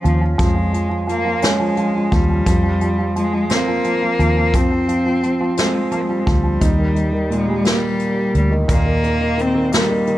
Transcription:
Already playing: F3 C#4
0.04 D#2 F3, closed hi-hat
0.21 F3
0.38 F2 F3 G#3, kick, closed hi-hat
0.56 F3
0.73 F3, closed hi-hat
0.89 F3
1.07 F3 A#3, closed hi-hat
1.25 F3
1.42 G#3 C#4, snare, closed hi-hat
1.60 F3
1.77 F3, closed hi-hat
1.94 F3
2.12 D#2 F3 G3, kick, closed hi-hat
2.29 F3
2.46 F2 F3, kick, closed hi-hat
2.64 F3
2.81 F3, closed hi-hat
2.99 F3
3.16 F3 G#3, closed hi-hat
3.33 F3
3.49 A#3 C4, snare, closed hi-hat
3.67 F3
3.84 F3, closed hi-hat
4.02 F3
4.19 D#2 F3, closed hi-hat
4.37 F3
4.54 F2 F3 C4, kick, closed hi-hat
4.71 F3
4.88 F3, closed hi-hat
5.06 F3
5.23 F3, closed hi-hat
5.41 F3
5.57 G#3 C4, snare, closed hi-hat
5.75 F3
5.91 F3 A#3, closed hi-hat
6.01 G#3
6.09 F3 G3
6.19 G#3
6.27 D2 F3 G3, kick, closed hi-hat
6.44 F3
6.61 D#2 D#4, kick, closed hi-hat
6.78 D#3
6.95 D#3, closed hi-hat
7.12 D#3
7.30 A#2 G#3, closed hi-hat
7.48 G3
7.65 G3 A#3, snare, closed hi-hat
7.99 closed hi-hat
8.35 D2 G3, closed hi-hat
8.51 D#3
8.68 D#2 A#2 A#3, kick, closed hi-hat
8.86 D#3
9.04 D#3, closed hi-hat
9.21 D#3
9.38 D#3 C4, closed hi-hat
9.55 D#3
9.72 G3 A#3, snare, closed hi-hat
9.89 D#3
10.07 D#3, closed hi-hat

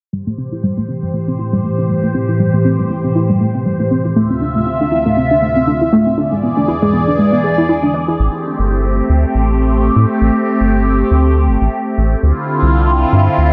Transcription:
0.13 A2 E3 G3 G4 C5
0.27 A3
0.38 C4
0.52 E4
0.63 G3
0.77 A3
0.88 C4
1.03 G3
1.14 A3
1.28 C4
1.39 E4
1.53 G3
1.64 A3
1.78 C4
1.89 G3
2.03 A3
2.14 C4
2.29 E4
2.40 G3
2.54 A3
2.65 C4
2.79 G3
2.90 A3
3.04 C4
3.15 E4
3.29 G3
3.41 A3
3.55 C4
3.66 G3
3.80 A3
3.91 C4
4.05 E4
4.16 D2 C3 A3 F4 E5
4.30 C4
4.41 D4
4.56 A3
4.67 C4
4.81 D4
4.92 E4
5.06 A3
5.17 C4
5.31 D4
5.42 A3
5.56 C4
5.67 D4
5.81 E4
5.93 A3
6.07 C4
6.18 E2 E3 D4 G#4 D5
6.32 G#3
6.43 B3
6.57 D4
6.68 E4
6.82 G#3
6.93 B3
7.08 D4
7.19 G#3
7.33 B3
7.44 G#4
7.58 E4
7.69 E4
7.83 D4
7.94 D5
8.08 E4
8.19 A1 A3 C4 G4
8.59 G1
9.09 D2
9.34 A1
9.96 A2
10.21 A1
10.60 G1
11.11 D2
11.47 G1
11.61 A1
11.98 A1
12.23 D2 D3 C4 E4 F4
12.62 C2
13.12 G2
13.38 D2

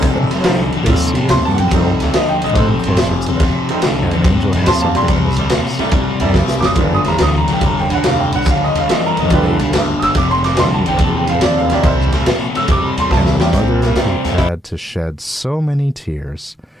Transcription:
Already playing: G3 A3 C4 D#4 C5
0.02 F1 F2 C3, kick, ride
0.31 F2 C3, snare, ride
0.44 C2 F2 D3 G3 A3 C4 D#4, snare, ride
0.72 A1 F2 D3, ride
0.86 D#2 F2 C3 G3 A3 C4 F4, kick, ride
1.15 A1 F2 C3, ride
1.29 D#2 F2 C3 C6, snare, ride
1.45 A5
1.55 A1 F#5, ride
1.59 F2 C3 G5
1.71 C2 F2 C3 G3 A3 C4 D#4, kick, ride
2.00 D2 F2 C3, snare, ride
2.14 D#2 F2 D3 D#5, snare, ride
2.29 G5
2.42 C2 F2 D3 D#5, ride
2.55 A#1 F2 C3 A4 C5, kick, ride
2.84 A1 F2 C3, ride
2.97 F1 F2 C3, snare, ride
3.26 C2 F2 C3, ride
3.40 F1 F2 C3, kick, snare, ride
3.69 F2 C3 G3 A3 C4 D#4, ride
3.82 C2 F2 D3, snare, ride
4.11 A1 F2 D3, ride
4.24 D#2 F2 C3, kick, ride
4.53 A1 F2 C3, ride
4.63 D#2 B5, snare, ride
4.67 F2 C3 A5 C6
4.81 F5 A5
4.95 B1 F2 C3 G3 A#3 D4 G4 C6, ride
5.08 C2 C3 G3, kick, ride
5.36 A2 C3 G3, ride
5.50 A#2 C3 A3, snare, ride
5.78 G2 C3 G3 A3 A#3 D4 E4, snare, ride
5.91 F2 C3 G3, kick, ride
6.20 E2 C3 G3 A#3 D4 E4, ride
6.34 C2 C3 G3, kick, snare
6.48 snare
6.61 F#1 C3 G3 D6, snare
6.65 D#6
6.75 G1 G2 D3 A3 B3 D4 F4, kick, ride
6.95 D#6
7.04 G2 D3 A#5, snare, ride
7.18 D2 G2 E3, snare, ride
7.23 D#6
7.38 A#5
7.48 B1 G2 E3, snare, ride
7.53 G5
7.61 F1 G2 D3, kick, ride
7.66 A#5
7.80 G5
7.90 B1 G2 D3, ride
7.94 F#5
8.04 F1 G2 D3, snare, ride
8.08 F5
8.20 G5
8.32 B1 G2 D3 F#5, ride
8.46 D2 G2 D3, kick, snare, ride
8.50 F5
8.64 D#5
8.74 E2 G2 D3, ride
8.79 F5
8.88 F2 G2 E3 A3 B3 D4 F4 D#5, snare, ride
9.06 A#4
9.17 D2 G2 E3 D#5, ride
9.30 C2 G2 D3 A3 B3 D4 F4 G4 B4, kick, ride
9.59 B1 G2 D3, ride
9.73 G1 G2 D3, snare, ride
9.99 G1 G2 D3 D#6 E6, snare, ride
10.15 F1 F2 C3 D6, kick, snare, ride
10.31 C6
10.44 F2 C3 D6, snare, ride
10.57 C2 F2 D3 C6, snare, ride
10.74 A5
10.86 A1 F2 D3 G5, ride
10.99 D#2 F2 C3, kick, ride
11.04 A5
11.17 G5
11.27 A1 F2 C3 F5, ride
11.41 D#2 F2 C3 D5, snare, ride
11.58 F5
11.70 A#1 F2 C3 A#3 D4 E4 G4 D5, snare, ride
11.83 C2 C3 G3 E4 C5, kick, ride
12.12 A2 C3 G3, snare, ride
12.26 A#2 C3 A3, snare, ride
12.55 G2 C3 A3 E6, snare, ride
12.68 F2 C3 G3 D6, kick, ride
12.97 E2 C3 G3 C6, ride
13.11 C2 C3 G3 A5, kick, snare
13.26 snare
13.39 G2 C3 G3 A#3 D4 E4 G4 G5, snare
13.53 C2 C3 G3 C4, kick, snare, closed hi-hat
13.82 C3 G3 A#3, snare, closed hi-hat
13.95 G2 C3 G3 A3 A#3 C4 D4 E4, snare, closed hi-hat
14.24 E2 C3 A3, snare, closed hi-hat
14.38 A#1 C3 G3 E4, kick, closed hi-hat

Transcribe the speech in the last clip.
Right. they see an angel coming closer to them, and an angel has something in his arms, and it's the very baby that they had lost when they were well, you know, when they were living their lives on earth. And the mother who had to shed so many tears,